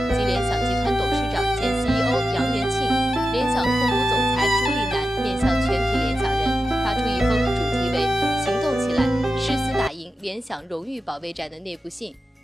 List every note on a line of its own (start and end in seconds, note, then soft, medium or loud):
0.00 0.11 E5 medium
0.09 1.84 A1 medium
0.09 0.31 B3 medium
0.09 0.36 G5 medium
0.35 0.57 G4 medium
0.35 0.86 F5 medium
0.61 0.82 B3 medium
0.84 1.07 G4 medium
0.84 1.35 G5 medium
1.12 1.33 D4 medium
1.35 1.59 G4 medium
1.35 1.60 G5 medium
1.60 1.84 B3 medium
1.60 1.85 F5 medium
1.86 3.62 A1 medium
1.86 2.09 C4 medium
1.86 2.13 E5 medium
2.11 2.34 G4 medium
2.11 2.36 F5 medium
2.36 2.60 C4 medium
2.36 2.63 F5 medium
2.62 2.85 G4 medium
2.62 3.15 G5 medium
2.90 3.11 C4 medium
3.13 3.37 E4 medium
3.13 3.37 A5 medium
3.37 3.62 B3 medium
3.37 3.65 A5 medium
3.63 5.39 A1 medium
3.63 3.87 B3 medium
3.63 3.89 B5 medium
3.88 4.12 G4 medium
3.88 4.38 A5 loud
4.16 4.37 B3 medium
4.39 4.63 G4 medium
4.39 4.66 B5 medium
4.65 4.89 D4 medium
4.65 4.92 A5 medium
4.91 5.14 G4 medium
4.91 5.41 G5 medium
5.17 5.39 B3 medium
5.42 7.17 A1 medium
5.42 5.64 C4 medium
5.42 5.67 E5 medium
5.65 5.90 G4 medium
5.65 6.16 F5 medium
5.94 6.15 C4 medium
6.17 6.41 G4 medium
6.17 6.65 G5 medium
6.45 6.66 C4 medium
6.67 6.92 E4 medium
6.67 7.21 G5 medium
6.96 7.17 B3 medium
7.20 8.94 A1 medium
7.20 7.42 B3 medium
7.20 7.46 E5 medium
7.45 7.68 G4 medium
7.45 7.95 F5 medium
7.72 7.93 B3 medium
7.95 8.18 G4 medium
7.95 8.47 G5 medium
8.22 8.43 D4 medium
8.46 8.69 G4 medium
8.46 8.99 D5 medium
8.72 8.94 B3 medium
8.97 9.87 A1 medium
8.97 9.19 C4 medium
8.97 9.25 B4 medium
9.23 9.45 G4 medium
9.23 9.49 C5 medium
9.48 9.70 C4 medium
9.48 9.73 G5 medium
9.74 9.87 G4 medium
9.74 9.87 E5 medium